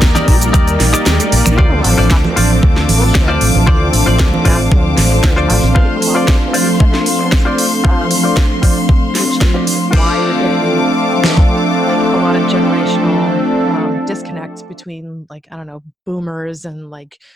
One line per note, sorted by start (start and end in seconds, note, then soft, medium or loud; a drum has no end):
0.00 0.77 G3 loud
0.00 0.77 A#3 medium
0.00 0.77 D#4 medium
0.00 0.78 A#4 loud
0.00 0.77 D5 medium
0.00 1.55 D5 medium
0.00 1.54 G5 medium
0.00 kick loud
0.00 snare loud
0.00 closed hi-hat medium
0.00 shaker medium
0.15 0.34 D#4 medium
0.15 0.35 G4 medium
0.15 0.35 A#4 medium
0.15 0.35 D5 medium
0.15 closed hi-hat soft
0.15 high conga loud
0.15 shaker soft
0.28 0.49 A#1 medium
0.28 kick medium
0.28 open hi-hat loud
0.41 closed hi-hat medium
0.41 shaker medium
0.53 0.75 D#2 medium
0.53 0.73 D#4 medium
0.53 0.74 G4 medium
0.53 0.74 A#4 medium
0.53 0.74 D5 medium
0.53 kick loud
0.53 closed hi-hat medium
0.53 shaker medium
0.67 closed hi-hat soft
0.67 shaker soft
0.79 0.91 A#1 loud
0.79 1.55 G3 medium
0.79 1.55 A#3 medium
0.79 1.56 D#4 medium
0.79 1.56 A#4 medium
0.79 1.55 D5 medium
0.79 snare soft
0.79 open hi-hat loud
0.79 high conga medium
0.93 1.19 D#4 medium
0.93 1.20 G4 medium
0.93 1.20 A#4 medium
0.93 1.20 D5 loud
0.93 finger snap medium
0.93 muted fingered electric bass stroke soft
0.93 closed hi-hat soft
0.93 shaker medium
1.06 1.17 D#2 loud
1.06 snare loud
1.06 closed hi-hat medium
1.06 shaker medium
1.20 closed hi-hat medium
1.20 shaker soft
1.32 1.43 A#1 loud
1.32 open hi-hat loud
1.45 1.56 A#1 medium
1.45 finger snap medium
1.45 muted clean electric guitar stroke soft
1.45 closed hi-hat soft
1.45 high conga medium
1.45 shaker medium
1.58 1.80 D2 medium
1.58 2.85 F3 loud
1.58 2.86 A3 medium
1.58 2.86 C4 medium
1.58 2.86 D4 medium
1.58 1.78 F4 loud
1.58 2.86 A4 loud
1.58 1.78 C5 loud
1.58 9.89 C5 medium
1.58 1.79 D5 loud
1.58 9.89 F5 medium
1.58 5.72 D6 medium
1.58 kick loud
1.84 1.95 A1 medium
1.84 open hi-hat loud
1.98 2.08 A1 medium
1.98 2.17 F4 medium
1.98 2.17 C5 medium
1.98 2.18 D5 medium
2.11 kick loud
2.11 snare loud
2.24 high conga medium
2.36 2.58 A1 medium
2.36 2.50 F4 medium
2.36 2.50 C5 medium
2.36 2.51 D5 medium
2.36 open hi-hat loud
2.63 2.84 D2 medium
2.63 muted clean electric guitar stroke soft
2.63 kick loud
2.76 snare soft
2.88 3.10 A1 medium
2.88 3.64 F3 medium
2.88 3.64 A3 medium
2.88 3.64 C4 medium
2.88 3.64 D4 medium
2.88 3.65 A4 medium
2.88 open hi-hat loud
2.88 high conga medium
3.02 muted clean electric guitar stroke soft
3.15 muted clean electric guitar stroke medium
3.15 kick loud
3.15 snare loud
3.28 3.48 F4 loud
3.28 3.48 C5 medium
3.28 3.48 D5 loud
3.41 3.52 A1 medium
3.41 open hi-hat loud
3.54 3.65 A1 medium
3.54 high conga medium
3.66 4.94 F3 medium
3.66 4.94 A3 medium
3.66 4.95 C4 medium
3.66 4.95 D4 medium
3.66 3.87 F4 loud
3.66 4.95 A4 loud
3.66 3.87 C5 loud
3.66 3.87 D5 loud
3.66 kick loud
3.93 4.04 A1 medium
3.93 open hi-hat loud
4.06 4.17 A1 medium
4.06 4.26 F4 medium
4.06 4.26 C5 medium
4.06 4.27 D5 medium
4.19 kick loud
4.19 snare loud
4.34 high conga medium
4.45 4.67 A1 medium
4.45 4.59 F4 medium
4.45 4.59 C5 medium
4.45 4.59 D5 medium
4.45 kick medium
4.45 open hi-hat loud
4.71 muted clean electric guitar stroke soft
4.71 kick loud
4.97 5.19 A1 medium
4.97 5.72 F3 medium
4.97 5.73 A3 medium
4.97 5.73 C4 medium
4.97 5.73 D4 medium
4.97 5.73 A4 medium
4.97 snare soft
4.97 open hi-hat loud
4.97 high conga medium
5.11 muted clean electric guitar stroke soft
5.23 5.45 D2 medium
5.23 muted clean electric guitar stroke medium
5.23 kick loud
5.23 snare loud
5.36 5.56 F4 loud
5.36 5.57 C5 medium
5.36 5.57 D5 loud
5.50 5.61 A1 medium
5.50 open hi-hat loud
5.63 5.73 A1 medium
5.63 high conga medium
5.75 7.03 F3 medium
5.75 7.03 A3 medium
5.75 7.03 C4 medium
5.75 7.03 D4 medium
5.75 5.95 F4 loud
5.75 7.04 A4 loud
5.75 5.96 C5 medium
5.75 5.96 F5 loud
5.75 9.89 C6 medium
5.75 kick loud
6.02 open hi-hat medium
6.15 6.34 F4 medium
6.15 6.35 C5 medium
6.15 6.35 D5 medium
6.28 kick loud
6.28 snare loud
6.53 6.67 F4 medium
6.53 6.68 C5 medium
6.53 6.68 D5 medium
6.53 open hi-hat loud
6.80 muted clean electric guitar stroke soft
6.80 kick loud
6.94 snare soft
7.05 7.81 F3 medium
7.05 7.81 A3 medium
7.05 7.82 C4 medium
7.05 7.82 D4 medium
7.05 7.82 A4 medium
7.05 open hi-hat loud
7.19 muted clean electric guitar stroke soft
7.32 muted clean electric guitar stroke medium
7.32 kick loud
7.32 snare loud
7.45 7.65 F4 loud
7.45 7.65 C5 loud
7.45 7.66 D5 loud
7.58 open hi-hat loud
7.83 9.11 F3 medium
7.83 9.12 A3 medium
7.83 9.12 C4 medium
7.83 9.12 D4 medium
7.83 8.04 F4 loud
7.83 9.12 A4 loud
7.83 8.04 C5 medium
7.83 8.05 F5 loud
7.83 kick loud
8.11 open hi-hat loud
8.23 8.43 F4 medium
8.23 8.43 C5 medium
8.23 8.44 D5 medium
8.37 kick loud
8.37 snare loud
8.62 8.76 F4 medium
8.62 8.76 C5 medium
8.62 8.77 D5 medium
8.62 kick medium
8.62 open hi-hat loud
8.88 muted clean electric guitar stroke soft
8.88 kick loud
9.14 9.90 F3 medium
9.14 9.90 A3 medium
9.14 9.90 C4 medium
9.14 9.90 D4 medium
9.14 9.91 A4 medium
9.14 snare soft
9.14 open hi-hat loud
9.28 muted clean electric guitar stroke soft
9.40 muted clean electric guitar stroke medium
9.40 kick loud
9.40 snare loud
9.54 9.74 F4 loud
9.54 9.74 C5 medium
9.54 9.74 D5 loud
9.67 open hi-hat loud
9.90 13.70 F3 medium
9.90 13.70 A3 medium
9.90 13.71 C4 medium
9.90 13.72 D4 medium
9.90 13.68 F4 medium
9.90 13.70 C5 medium
9.90 13.71 C5 medium
9.90 13.71 F5 medium
9.90 13.71 D6 medium
9.90 kick loud
9.90 crash medium
9.95 13.72 A4 medium
9.95 13.74 D5 medium
11.24 snare medium
11.37 kick medium